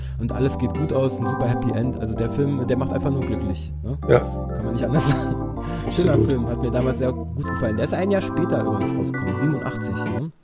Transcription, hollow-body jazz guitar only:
0, 0, Header, 1, 2, 480
1, 0, Start_track
1, 0, Key_signature, 0, "minor"
1, 0, Tempo, 464756
1, 1891, Time_signature, 4, 2, 24, 8
1, 10521, End_track
2, 0, Start_track
2, 0, Title_t, "Hollow-body jazz guitar"
2, 0, Program_c, 0, 26
2, 772, Note_on_c, 0, 55, 68
2, 784, Note_on_c, 0, 62, 62
2, 1377, Note_off_c, 0, 55, 0
2, 1383, Note_off_c, 0, 62, 0
2, 3323, Note_on_c, 0, 55, 64
2, 3329, Note_on_c, 0, 61, 64
2, 3335, Note_on_c, 0, 65, 68
2, 3623, Note_off_c, 0, 55, 0
2, 3626, Note_off_c, 0, 61, 0
2, 3629, Note_off_c, 0, 65, 0
2, 5260, Note_on_c, 0, 50, 59
2, 5264, Note_on_c, 0, 55, 52
2, 5266, Note_on_c, 0, 60, 67
2, 5737, Note_off_c, 0, 50, 0
2, 5739, Note_off_c, 0, 55, 0
2, 5740, Note_off_c, 0, 60, 0
2, 6059, Note_on_c, 0, 53, 55
2, 6070, Note_on_c, 0, 58, 66
2, 6080, Note_on_c, 0, 62, 59
2, 6663, Note_off_c, 0, 53, 0
2, 6668, Note_off_c, 0, 58, 0
2, 6673, Note_off_c, 0, 62, 0
2, 7027, Note_on_c, 0, 55, 57
2, 7038, Note_on_c, 0, 58, 59
2, 7040, Note_on_c, 0, 64, 60
2, 7162, Note_off_c, 0, 55, 0
2, 7167, Note_off_c, 0, 58, 0
2, 7168, Note_off_c, 0, 64, 0
2, 9094, Note_on_c, 0, 53, 49
2, 9099, Note_on_c, 0, 57, 60
2, 9104, Note_on_c, 0, 64, 59
2, 9110, Note_on_c, 0, 67, 63
2, 9390, Note_off_c, 0, 53, 0
2, 9392, Note_off_c, 0, 57, 0
2, 9394, Note_off_c, 0, 64, 0
2, 9398, Note_off_c, 0, 67, 0
2, 9574, Note_on_c, 0, 54, 66
2, 9586, Note_on_c, 0, 57, 63
2, 9589, Note_on_c, 0, 62, 66
2, 9870, Note_off_c, 0, 54, 0
2, 9875, Note_off_c, 0, 57, 0
2, 9877, Note_off_c, 0, 62, 0
2, 10389, Note_on_c, 0, 52, 66
2, 10391, Note_on_c, 0, 56, 69
2, 10400, Note_on_c, 0, 65, 67
2, 10402, Note_on_c, 0, 62, 68
2, 10521, Note_off_c, 0, 52, 0
2, 10521, Note_off_c, 0, 56, 0
2, 10521, Note_off_c, 0, 62, 0
2, 10521, Note_off_c, 0, 65, 0
2, 10521, End_track
0, 0, End_of_file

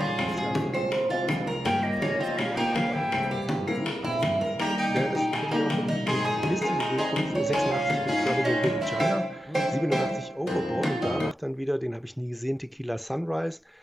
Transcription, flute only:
0, 0, Header, 1, 2, 480
1, 0, Start_track
1, 0, Key_signature, -4, "minor"
1, 0, Tempo, 367197
1, 241, Time_signature, 4, 2, 24, 8
1, 14788, End_track
2, 0, Start_track
2, 0, Title_t, "Flute"
2, 0, Program_c, 0, 73
2, 2, Note_on_c, 0, 84, 96
2, 482, Note_off_c, 0, 84, 0
2, 2160, Note_on_c, 0, 79, 112
2, 2391, Note_on_c, 0, 75, 95
2, 2410, Note_off_c, 0, 79, 0
2, 2858, Note_off_c, 0, 75, 0
2, 2866, Note_on_c, 0, 75, 90
2, 3108, Note_on_c, 0, 77, 92
2, 3127, Note_off_c, 0, 75, 0
2, 3349, Note_on_c, 0, 79, 99
2, 3369, Note_off_c, 0, 77, 0
2, 3592, Note_on_c, 0, 77, 92
2, 3611, Note_off_c, 0, 79, 0
2, 3829, Note_on_c, 0, 79, 90
2, 3849, Note_off_c, 0, 77, 0
2, 4317, Note_off_c, 0, 79, 0
2, 6010, Note_on_c, 0, 82, 110
2, 6231, Note_off_c, 0, 82, 0
2, 6254, Note_on_c, 0, 79, 87
2, 6697, Note_off_c, 0, 79, 0
2, 6733, Note_on_c, 0, 79, 89
2, 6977, Note_on_c, 0, 80, 83
2, 6997, Note_off_c, 0, 79, 0
2, 7217, Note_on_c, 0, 82, 79
2, 7237, Note_off_c, 0, 80, 0
2, 7452, Note_off_c, 0, 82, 0
2, 7934, Note_on_c, 0, 84, 105
2, 8168, Note_on_c, 0, 80, 93
2, 8187, Note_off_c, 0, 84, 0
2, 8635, Note_off_c, 0, 80, 0
2, 8643, Note_on_c, 0, 80, 88
2, 8876, Note_on_c, 0, 82, 90
2, 8895, Note_off_c, 0, 80, 0
2, 9115, Note_off_c, 0, 82, 0
2, 9123, Note_on_c, 0, 84, 80
2, 9201, Note_off_c, 0, 84, 0
2, 9843, Note_on_c, 0, 80, 114
2, 10084, Note_on_c, 0, 77, 101
2, 10103, Note_off_c, 0, 80, 0
2, 10551, Note_off_c, 0, 77, 0
2, 10559, Note_on_c, 0, 77, 100
2, 11036, Note_on_c, 0, 75, 91
2, 11056, Note_off_c, 0, 77, 0
2, 11266, Note_off_c, 0, 75, 0
2, 11274, Note_on_c, 0, 75, 82
2, 11353, Note_off_c, 0, 75, 0
2, 11508, Note_on_c, 0, 76, 90
2, 11739, Note_off_c, 0, 76, 0
2, 11751, Note_on_c, 0, 79, 94
2, 11910, Note_off_c, 0, 79, 0
2, 12474, Note_on_c, 0, 79, 98
2, 12632, Note_off_c, 0, 79, 0
2, 12964, Note_on_c, 0, 79, 97
2, 13118, Note_off_c, 0, 79, 0
2, 14788, End_track
0, 0, End_of_file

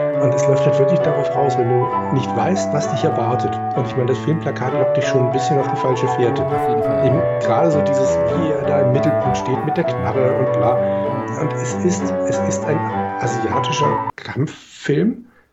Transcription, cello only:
0, 0, Header, 1, 2, 480
1, 0, Start_track
1, 0, Key_signature, 2, "major"
1, 0, Tempo, 595829
1, 839, Time_signature, 6, 3, 24, 8
1, 1323, Tempo, 612245
1, 4203, Tempo, 602410
1, 7563, Tempo, 621118
1, 9483, Tempo, 603622
1, 11139, End_track
2, 0, Start_track
2, 0, Title_t, "Cello"
2, 0, Program_c, 0, 42
2, 0, Note_on_c, 0, 50, 63
2, 108, Note_off_c, 0, 50, 0
2, 120, Note_on_c, 0, 49, 56
2, 823, Note_off_c, 0, 49, 0
2, 840, Note_on_c, 0, 47, 62
2, 1547, Note_off_c, 0, 47, 0
2, 1552, Note_on_c, 0, 43, 53
2, 2262, Note_off_c, 0, 43, 0
2, 2275, Note_on_c, 0, 45, 55
2, 2987, Note_off_c, 0, 45, 0
2, 3000, Note_on_c, 0, 45, 52
2, 3710, Note_off_c, 0, 45, 0
2, 3732, Note_on_c, 0, 50, 54
2, 3795, Note_off_c, 0, 50, 0
2, 3970, Note_on_c, 0, 49, 50
2, 4200, Note_off_c, 0, 49, 0
2, 4210, Note_on_c, 0, 47, 45
2, 4274, Note_off_c, 0, 47, 0
2, 4436, Note_on_c, 0, 49, 48
2, 4500, Note_off_c, 0, 49, 0
2, 4684, Note_on_c, 0, 47, 53
2, 4912, Note_off_c, 0, 47, 0
2, 4917, Note_on_c, 0, 49, 55
2, 5155, Note_off_c, 0, 49, 0
2, 5160, Note_on_c, 0, 50, 61
2, 5224, Note_off_c, 0, 50, 0
2, 5400, Note_on_c, 0, 49, 56
2, 5636, Note_on_c, 0, 47, 61
2, 5648, Note_off_c, 0, 49, 0
2, 5878, Note_off_c, 0, 47, 0
2, 5881, Note_on_c, 0, 45, 58
2, 5945, Note_off_c, 0, 45, 0
2, 6119, Note_on_c, 0, 43, 66
2, 6183, Note_off_c, 0, 43, 0
2, 6360, Note_on_c, 0, 40, 67
2, 6595, Note_off_c, 0, 40, 0
2, 6601, Note_on_c, 0, 42, 67
2, 6665, Note_off_c, 0, 42, 0
2, 6842, Note_on_c, 0, 43, 59
2, 7072, Note_off_c, 0, 43, 0
2, 7077, Note_on_c, 0, 45, 53
2, 7313, Note_off_c, 0, 45, 0
2, 7317, Note_on_c, 0, 43, 58
2, 7381, Note_off_c, 0, 43, 0
2, 7559, Note_on_c, 0, 45, 58
2, 7621, Note_off_c, 0, 45, 0
2, 7798, Note_on_c, 0, 47, 53
2, 8029, Note_off_c, 0, 47, 0
2, 8034, Note_on_c, 0, 45, 52
2, 8271, Note_on_c, 0, 47, 50
2, 8282, Note_off_c, 0, 45, 0
2, 8509, Note_on_c, 0, 43, 46
2, 8520, Note_off_c, 0, 47, 0
2, 8750, Note_off_c, 0, 43, 0
2, 8754, Note_on_c, 0, 45, 51
2, 8993, Note_off_c, 0, 45, 0
2, 8997, Note_on_c, 0, 47, 50
2, 9240, Note_on_c, 0, 43, 51
2, 9251, Note_off_c, 0, 47, 0
2, 9472, Note_off_c, 0, 43, 0
2, 9477, Note_on_c, 0, 42, 68
2, 9540, Note_off_c, 0, 42, 0
2, 9717, Note_on_c, 0, 43, 57
2, 9948, Note_off_c, 0, 43, 0
2, 9953, Note_on_c, 0, 45, 59
2, 10192, Note_off_c, 0, 45, 0
2, 10201, Note_on_c, 0, 43, 62
2, 10264, Note_off_c, 0, 43, 0
2, 10442, Note_on_c, 0, 45, 62
2, 10684, Note_on_c, 0, 47, 67
2, 10696, Note_off_c, 0, 45, 0
2, 10917, Note_off_c, 0, 47, 0
2, 10922, Note_on_c, 0, 45, 68
2, 10985, Note_off_c, 0, 45, 0
2, 11139, End_track
0, 0, End_of_file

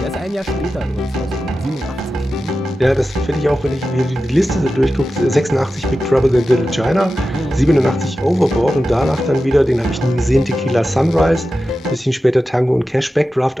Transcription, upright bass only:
0, 0, Header, 1, 2, 480
1, 0, Start_track
1, 0, Key_signature, 0, "major"
1, 0, Tempo, 334821
1, 1160, Time_signature, 4, 2, 24, 8
1, 17152, End_track
2, 0, Start_track
2, 0, Title_t, "Upright bass"
2, 0, Program_c, 0, 32
2, 196, Note_on_c, 0, 40, 86
2, 389, Note_off_c, 0, 40, 0
2, 676, Note_on_c, 0, 36, 77
2, 1062, Note_off_c, 0, 36, 0
2, 1159, Note_on_c, 0, 36, 102
2, 1929, Note_off_c, 0, 36, 0
2, 2124, Note_on_c, 0, 40, 88
2, 2315, Note_off_c, 0, 40, 0
2, 2601, Note_on_c, 0, 36, 78
2, 2986, Note_off_c, 0, 36, 0
2, 3080, Note_on_c, 0, 36, 91
2, 3273, Note_off_c, 0, 36, 0
2, 3324, Note_on_c, 0, 43, 80
2, 3901, Note_off_c, 0, 43, 0
2, 4041, Note_on_c, 0, 31, 85
2, 4427, Note_off_c, 0, 31, 0
2, 4522, Note_on_c, 0, 38, 90
2, 4908, Note_off_c, 0, 38, 0
2, 5002, Note_on_c, 0, 33, 84
2, 5196, Note_off_c, 0, 33, 0
2, 5245, Note_on_c, 0, 40, 78
2, 5821, Note_off_c, 0, 40, 0
2, 5965, Note_on_c, 0, 38, 94
2, 6349, Note_off_c, 0, 38, 0
2, 6443, Note_on_c, 0, 33, 88
2, 6828, Note_off_c, 0, 33, 0
2, 6920, Note_on_c, 0, 36, 91
2, 7114, Note_off_c, 0, 36, 0
2, 7167, Note_on_c, 0, 43, 76
2, 7742, Note_off_c, 0, 43, 0
2, 7885, Note_on_c, 0, 31, 93
2, 8269, Note_off_c, 0, 31, 0
2, 8365, Note_on_c, 0, 38, 81
2, 8749, Note_off_c, 0, 38, 0
2, 8846, Note_on_c, 0, 33, 98
2, 9037, Note_off_c, 0, 33, 0
2, 9091, Note_on_c, 0, 40, 76
2, 9664, Note_off_c, 0, 40, 0
2, 9809, Note_on_c, 0, 38, 89
2, 10190, Note_off_c, 0, 38, 0
2, 10284, Note_on_c, 0, 33, 86
2, 10667, Note_off_c, 0, 33, 0
2, 10766, Note_on_c, 0, 36, 94
2, 10956, Note_off_c, 0, 36, 0
2, 11005, Note_on_c, 0, 43, 83
2, 11579, Note_off_c, 0, 43, 0
2, 11722, Note_on_c, 0, 31, 94
2, 12105, Note_off_c, 0, 31, 0
2, 12203, Note_on_c, 0, 38, 93
2, 12585, Note_off_c, 0, 38, 0
2, 12680, Note_on_c, 0, 33, 95
2, 12871, Note_off_c, 0, 33, 0
2, 12918, Note_on_c, 0, 40, 76
2, 13493, Note_off_c, 0, 40, 0
2, 13636, Note_on_c, 0, 38, 90
2, 14020, Note_off_c, 0, 38, 0
2, 14115, Note_on_c, 0, 33, 90
2, 14499, Note_off_c, 0, 33, 0
2, 14596, Note_on_c, 0, 36, 94
2, 14788, Note_off_c, 0, 36, 0
2, 14831, Note_on_c, 0, 43, 88
2, 15408, Note_off_c, 0, 43, 0
2, 15552, Note_on_c, 0, 31, 101
2, 15936, Note_off_c, 0, 31, 0
2, 16033, Note_on_c, 0, 40, 89
2, 16416, Note_off_c, 0, 40, 0
2, 16513, Note_on_c, 0, 33, 97
2, 16704, Note_off_c, 0, 33, 0
2, 16750, Note_on_c, 0, 40, 83
2, 17152, Note_off_c, 0, 40, 0
2, 17152, End_track
0, 0, End_of_file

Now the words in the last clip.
Der ist ein Jahr später übrigens rausgekommen, 87. Ne? Ja, das finde ich auch, wenn ich wieder die Liste so durchgucke. 86 Big Trouble in Little China, mhm. 87 Overboard und danach dann wieder, den habe ich nie gesehen, Tequila Sunrise, bisschen später Tango und Cash Backdraft.